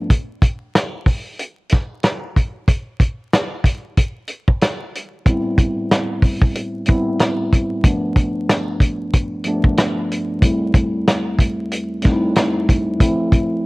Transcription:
0.00 0.12 G2 medium
0.00 0.12 F3 medium
0.00 0.12 A3 medium
0.00 0.12 B3 medium
0.00 0.12 D4 medium
0.10 kick loud
0.10 closed hi-hat medium
0.42 kick loud
0.42 closed hi-hat medium
0.75 cross-stick medium
0.75 snare loud
0.75 closed hi-hat medium
1.06 kick medium
1.06 open hi-hat medium
1.39 closed hi-hat medium
1.69 kick loud
1.69 snare soft
1.69 closed hi-hat medium
2.03 cross-stick medium
2.03 snare loud
2.03 closed hi-hat medium
2.36 kick medium
2.36 closed hi-hat medium
2.68 kick loud
2.68 closed hi-hat medium
3.00 kick loud
3.00 closed hi-hat medium
3.33 cross-stick medium
3.33 snare loud
3.33 closed hi-hat medium
3.64 kick medium
3.64 closed hi-hat medium
3.97 kick medium
3.97 closed hi-hat loud
4.28 closed hi-hat medium
4.48 kick medium
4.61 cross-stick medium
4.61 snare loud
4.61 closed hi-hat medium
4.95 closed hi-hat medium
5.25 6.12 A2 medium
5.25 6.12 G3 medium
5.25 6.13 B3 medium
5.25 6.13 C4 medium
5.25 6.13 E4 medium
5.25 kick loud
5.25 closed hi-hat loud
5.58 kick loud
5.58 closed hi-hat medium
5.91 cross-stick medium
5.91 snare loud
5.91 closed hi-hat medium
6.22 kick medium
6.22 open hi-hat medium
6.42 kick medium
6.55 closed hi-hat loud
6.86 7.50 A2 medium
6.86 7.51 G3 medium
6.86 7.51 B3 medium
6.86 7.52 C4 medium
6.86 kick loud
6.86 closed hi-hat medium
6.90 7.52 E4 loud
7.19 cross-stick medium
7.19 snare loud
7.19 closed hi-hat medium
7.53 kick medium
7.53 closed hi-hat medium
7.83 8.69 G2 medium
7.83 8.70 F3 medium
7.83 8.70 A3 medium
7.83 8.71 B3 medium
7.83 8.71 D4 medium
7.83 kick loud
7.83 closed hi-hat medium
8.16 kick loud
8.16 closed hi-hat medium
8.49 cross-stick medium
8.49 snare loud
8.49 closed hi-hat medium
8.80 kick medium
8.80 closed hi-hat medium
9.13 kick loud
9.13 closed hi-hat medium
9.44 10.08 G2 medium
9.44 10.09 F3 medium
9.44 10.09 A3 medium
9.44 10.10 B3 medium
9.44 closed hi-hat medium
9.48 10.10 D4 medium
9.64 kick medium
9.77 cross-stick medium
9.77 snare loud
9.77 closed hi-hat medium
10.12 closed hi-hat medium
10.40 11.27 F2 medium
10.40 11.27 G3 medium
10.40 11.28 A3 medium
10.40 11.28 C4 medium
10.40 11.29 E4 medium
10.40 kick loud
10.40 closed hi-hat loud
10.74 kick loud
10.74 closed hi-hat medium
11.07 cross-stick medium
11.07 snare loud
11.07 closed hi-hat medium
11.38 kick medium
11.38 closed hi-hat medium
11.71 closed hi-hat medium
12.02 12.66 F2 medium
12.02 12.67 G3 medium
12.02 12.67 A3 medium
12.02 12.68 C4 medium
12.02 12.12 D#4 medium
12.02 kick loud
12.02 snare soft
12.02 closed hi-hat medium
12.12 12.71 E4 medium
12.35 cross-stick medium
12.35 snare loud
12.35 closed hi-hat medium
12.69 kick medium
12.69 closed hi-hat medium
12.97 13.66 D2 medium
12.97 13.07 E3 medium
12.97 13.66 A3 medium
12.97 13.66 C4 medium
12.97 13.66 E4 medium
12.97 kick loud
12.97 closed hi-hat loud
13.05 13.66 F3 medium
13.32 kick loud
13.32 closed hi-hat medium

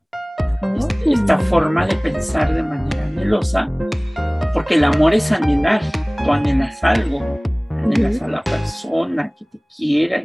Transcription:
0.13 0.39 F5 medium
0.38 0.55 G#1 loud
0.38 0.44 D#5 medium
0.38 kick loud
0.63 1.16 C5 medium
0.77 0.93 G#1 loud
0.89 1.24 G#3 medium
0.89 1.24 G4 medium
0.89 1.24 C5 medium
0.89 finger snap loud
0.89 kick loud
1.13 1.31 G1 medium
1.13 1.40 A#4 medium
1.39 1.57 G#3 medium
1.39 1.57 G4 medium
1.39 1.88 C5 medium
1.39 1.57 C5 medium
1.39 kick loud
1.53 1.61 C2 medium
1.65 1.91 G#3 medium
1.65 1.91 G4 medium
1.65 1.91 A#4 medium
1.78 1.86 G#1 medium
1.89 1.99 G#2 medium
1.89 2.16 C5 medium
1.89 finger snap loud
1.89 kick loud
2.03 2.14 G#3 medium
2.03 2.16 G4 medium
2.03 2.15 C5 medium
2.14 2.24 F1 medium
2.14 2.76 G#3 medium
2.14 2.76 F4 medium
2.14 2.76 C5 medium
2.14 2.20 D#5 medium
2.28 2.36 C2 medium
2.39 2.57 F1 loud
2.39 4.15 F5 loud
2.39 kick loud
2.79 2.95 F1 loud
2.91 3.08 G#3 medium
2.91 3.09 F4 medium
2.91 3.09 C5 medium
2.91 finger snap loud
2.91 kick loud
3.16 3.32 G#1 medium
3.16 3.59 G#3 medium
3.16 3.59 F4 medium
3.16 3.60 C5 loud
3.42 kick loud
3.67 3.83 F1 medium
3.79 4.16 G#3 loud
3.79 4.17 F4 medium
3.79 4.17 C5 loud
3.92 finger snap loud
3.92 kick loud
4.16 4.49 D#2 loud
4.16 4.78 G#3 medium
4.16 4.78 G4 medium
4.16 4.78 C5 medium
4.16 4.40 F5 medium
4.41 4.68 D#5 loud
4.41 kick loud
4.66 4.93 C5 medium
4.81 4.96 D#2 loud
4.92 5.27 G#3 medium
4.92 5.27 G4 medium
4.92 5.44 D#5 loud
4.92 5.27 D#5 medium
4.92 finger snap loud
4.92 kick loud
5.19 5.34 D#2 medium
5.42 5.61 G#3 medium
5.42 5.61 G4 medium
5.42 5.61 C5 medium
5.42 6.21 G5 loud
5.42 kick loud
5.56 5.64 C2 medium
5.68 5.94 G#3 medium
5.68 5.94 G4 medium
5.68 5.95 D#5 medium
5.82 5.89 D#2 medium
5.94 6.02 D#3 loud
5.94 finger snap loud
5.94 kick loud
6.06 6.19 G#3 medium
6.06 6.19 G4 medium
6.06 6.19 C5 medium
6.18 6.27 C#2 medium
6.18 6.80 A#3 medium
6.18 6.80 F4 medium
6.18 6.80 C#5 medium
6.18 7.91 G#5 loud
6.32 6.40 G#1 medium
6.44 6.60 C#2 loud
6.44 kick loud
6.82 6.98 C#2 loud
6.95 7.12 A#3 medium
6.95 7.12 F4 medium
6.95 7.12 A#4 loud
6.95 finger snap loud
6.95 kick loud
7.20 7.36 C#2 medium
7.20 7.63 A#3 medium
7.20 7.63 F4 medium
7.20 7.63 C#5 loud
7.45 kick loud
7.71 7.86 D#2 medium
7.83 8.46 A#3 loud
7.83 8.46 F4 medium
7.83 8.46 C#5 loud
7.95 finger snap loud
7.95 kick loud
8.21 8.37 D#2 medium
8.46 8.70 G#1 loud
8.46 8.70 G#3 medium
8.46 8.70 G4 medium
8.46 8.70 C5 medium
8.46 8.70 G#5 medium
8.46 snare loud
8.46 open hi-hat medium

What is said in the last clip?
Oh. Esta forma de pensar de manera anhelosa, porque el amor es anhelar, tú anhelas algo, anhelas a la persona que te quiera,